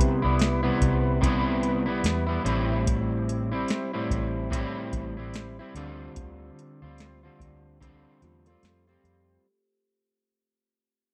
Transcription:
0.00 0.23 C3 medium
0.00 0.23 G3 medium
0.00 0.23 B3 medium
0.00 0.21 E4 medium
0.00 closed hi-hat medium
0.22 0.70 C2 medium
0.22 0.64 G3 soft
0.22 0.62 B3 soft
0.22 0.62 E4 medium
0.39 snare medium
0.39 closed hi-hat medium
0.63 1.20 C3 medium
0.63 1.20 G3 medium
0.63 1.22 B3 medium
0.63 1.21 E4 medium
0.81 2.00 C2 medium
0.81 kick medium
0.81 closed hi-hat medium
1.21 1.87 C3 medium
1.21 1.88 G3 medium
1.21 1.87 B3 medium
1.21 1.85 E4 loud
1.21 kick medium
1.21 closed hi-hat medium
1.63 closed hi-hat medium
1.86 2.29 G3 soft
1.86 2.27 B3 medium
1.86 2.25 E4 medium
2.04 2.37 E2 medium
2.04 snare medium
2.04 closed hi-hat medium
2.27 2.43 G3 soft
2.27 2.45 B3 medium
2.27 2.44 E4 medium
2.44 3.63 A1 medium
2.44 3.51 A2 medium
2.44 3.54 G3 medium
2.44 3.52 C4 medium
2.44 3.51 E4 medium
2.44 closed hi-hat medium
2.87 kick medium
2.87 closed hi-hat medium
3.29 closed hi-hat medium
3.52 3.93 G3 soft
3.52 3.93 C4 medium
3.52 3.92 E4 medium
3.68 snare medium
3.68 closed hi-hat medium
3.93 4.49 A2 medium
3.93 4.50 G3 medium
3.93 4.51 C4 medium
3.93 4.51 E4 medium
4.10 4.63 A1 medium
4.10 kick medium
4.10 closed hi-hat medium
4.50 5.16 A2 medium
4.50 5.17 G3 medium
4.50 5.17 C4 medium
4.50 5.16 E4 medium
4.50 kick medium
4.50 closed hi-hat medium
4.93 5.58 A1 medium
4.93 kick medium
4.93 closed hi-hat medium
5.17 5.59 G3 soft
5.17 5.59 C4 medium
5.17 5.58 E4 soft
5.34 snare loud
5.34 closed hi-hat medium
5.59 5.75 G3 soft
5.59 5.76 C4 medium
5.59 5.75 E4 medium
5.75 6.07 D2 medium
5.75 6.87 D3 medium
5.75 6.84 G3 medium
5.75 6.83 C4 medium
5.75 6.82 F4 medium
5.75 closed hi-hat medium
6.16 6.49 D2 medium
6.16 kick loud
6.16 closed hi-hat medium
6.59 closed hi-hat medium
6.82 7.28 D2 medium
6.82 7.24 G3 soft
6.82 7.23 C4 soft
6.82 7.22 F4 medium
6.98 snare medium
6.98 closed hi-hat medium
7.23 7.79 D3 medium
7.23 7.80 G3 medium
7.23 7.81 C4 medium
7.23 7.80 F4 medium
7.40 8.05 D2 medium
7.40 kick medium
7.40 closed hi-hat medium
7.81 8.46 D3 medium
7.81 8.46 G3 medium
7.81 8.47 C4 medium
7.81 8.46 F4 medium
7.81 kick medium
7.81 closed hi-hat medium
8.22 8.55 E2 medium
8.22 8.46 A3 medium
8.22 8.45 F4 medium
8.22 snare soft
8.22 closed hi-hat medium
8.46 8.86 C4 medium
8.46 8.88 C4 soft
8.46 8.86 F4 medium
8.46 8.85 A4 medium
8.46 closed hi-hat soft
8.51 8.89 G3 soft
8.63 8.95 F2 medium
8.63 snare medium
8.63 closed hi-hat medium
8.87 9.46 G3 soft
8.87 9.45 C4 medium
8.87 9.45 F4 medium
8.87 9.43 G4 medium
9.04 9.36 F2 medium
9.04 closed hi-hat medium

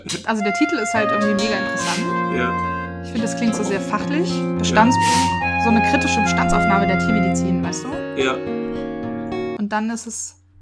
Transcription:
0.40 0.97 F5 medium
0.95 2.34 A#2 soft
0.95 1.52 C#4 soft
0.95 1.23 D#5 medium
1.21 1.38 G#3 soft
1.21 1.79 C#5 medium
1.38 2.07 A#3 soft
1.52 2.62 C#4 soft
1.78 4.01 F3 soft
1.78 2.85 C5 medium
2.08 3.15 A#3 soft
2.35 3.18 F2 soft
2.63 3.15 C#4 soft
3.18 4.57 A#2 medium
3.18 3.74 C#4 soft
3.47 4.29 C4 soft
3.75 5.38 C#4 soft
4.02 5.37 F3 soft
4.30 5.37 C4 soft
4.56 4.84 F2 soft
4.84 5.12 G#2 soft
4.84 5.42 A#5 medium
5.12 5.40 F#2 soft
5.41 7.63 F2 medium
5.41 5.96 C4 soft
5.41 5.68 G#5 medium
5.69 6.52 G#3 soft
5.69 6.26 G#5 medium
5.97 7.07 C4 soft
6.25 7.60 F3 soft
6.25 7.32 F5 medium
6.53 7.64 G#3 soft
6.79 7.60 C3 medium
7.09 7.64 C4 soft
7.63 9.57 D#3 medium
7.63 8.19 F#4 medium
7.92 8.74 C#4 soft
8.20 9.31 F#4 medium
8.47 9.57 A#3 soft
8.75 9.57 C#4 soft
9.03 9.57 A#2 soft
9.32 9.57 F#4 medium

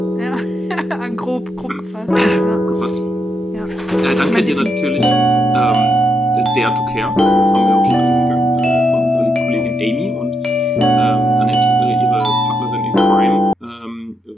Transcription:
0.00 2.05 F#3 medium
0.00 2.06 E4 medium
0.00 2.08 G#4 medium
0.00 2.12 B4 medium
2.08 3.86 F#3 medium
2.08 3.88 E4 medium
2.13 3.89 G#4 medium
2.13 3.90 B4 loud
3.91 4.99 F#3 medium
3.91 5.00 E4 soft
3.91 5.01 G#4 medium
3.91 5.01 B4 medium
4.66 5.02 D5 medium
4.98 7.12 B2 medium
4.98 7.13 A3 medium
5.03 7.14 D4 medium
5.03 5.10 C5 medium
5.03 5.70 F#5 loud
5.11 7.18 C#5 medium
5.69 5.73 F5 medium
5.74 6.47 F#5 medium
6.46 7.13 A5 medium
7.16 7.89 G3 medium
7.16 7.89 D4 medium
7.16 7.89 E4 medium
7.16 7.90 F4 medium
7.16 7.90 A4 medium
7.16 7.26 A#4 medium
7.16 7.54 G5 loud
7.26 7.93 B4 medium
7.55 7.91 G5 medium
7.87 10.73 C3 medium
7.87 10.74 B3 medium
7.87 8.53 F#5 loud
7.92 10.75 E4 medium
7.92 10.77 D5 medium
8.59 8.62 F#5 medium
8.64 9.37 E5 medium
9.36 10.43 D5 medium
10.45 10.80 D5 medium
10.76 12.90 B2 medium
10.76 12.91 A3 medium
10.81 12.92 D4 medium
10.81 12.93 C#5 medium
10.81 11.52 F#5 loud
11.53 12.21 F#5 loud
12.20 12.24 B5 medium
12.25 12.98 A5 medium
12.94 13.53 G3 medium
12.94 13.53 D4 medium
12.94 13.53 E4 medium
12.94 13.53 F4 medium
12.94 13.53 A4 medium
12.94 13.53 B4 medium
12.94 13.53 G5 medium

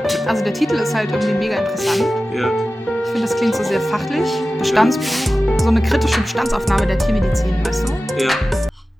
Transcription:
0.00 3.48 A#3 medium
0.04 1.77 D3 medium
0.04 1.77 F#4 medium
0.04 0.21 D5 medium
0.26 0.43 C5 medium
0.70 0.86 A#4 medium
1.13 1.54 C5 medium
1.57 1.73 D5 medium
1.78 3.50 A#2 medium
1.78 6.96 G4 medium
1.78 1.95 G4 medium
2.00 2.16 A4 medium
2.44 2.60 A4 medium
2.87 3.28 A#4 medium
3.31 3.47 A#4 medium
3.52 5.24 D#3 medium
3.52 5.24 C4 medium
3.52 3.69 C5 medium
3.74 3.90 A#4 medium
4.17 4.58 A4 medium
4.61 4.77 G4 medium
4.83 4.99 D#4 medium
5.26 5.57 G1 loud
5.26 6.98 A#2 medium
5.26 6.98 A#3 medium
5.26 5.42 G4 medium
5.26 closed hi-hat medium
5.48 5.64 A4 medium
5.59 6.21 D2 loud
5.59 closed hi-hat medium
5.91 6.08 A4 medium
5.91 cross-stick loud
6.13 clap loud
6.13 closed hi-hat medium
6.35 6.76 A#4 medium
6.46 closed hi-hat medium
6.67 6.78 G1 loud
6.67 closed hi-hat medium
6.78 6.99 G1 loud
6.78 6.95 C5 medium
6.78 cross-stick loud
6.78 closed hi-hat medium
7.00 7.21 D1 loud
7.00 8.69 D3 medium
7.00 8.69 A3 medium
7.00 8.69 F#4 medium
7.00 7.16 D5 medium
7.00 closed hi-hat medium
7.22 7.32 D1 loud
7.22 7.38 C5 medium
7.33 7.95 A1 loud
7.65 7.82 A#4 medium
7.65 cross-stick loud
7.65 closed hi-hat medium
7.87 closed hi-hat medium
8.09 8.50 C5 medium
8.09 closed hi-hat medium
8.20 closed hi-hat medium
8.30 clap loud
8.41 8.52 D1 loud
8.52 8.69 A1 loud
8.52 8.69 D5 medium
8.52 cross-stick loud
8.52 open hi-hat medium
8.63 closed hi-hat medium

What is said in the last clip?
also der Titel ist halt irgendwie mega interessant. Ja. Ich finde, das klingt so sehr fachlich. Bestandsbuch, ja. so eine kritische Bestandsaufnahme der Tiermedizin, weißt du? Ja.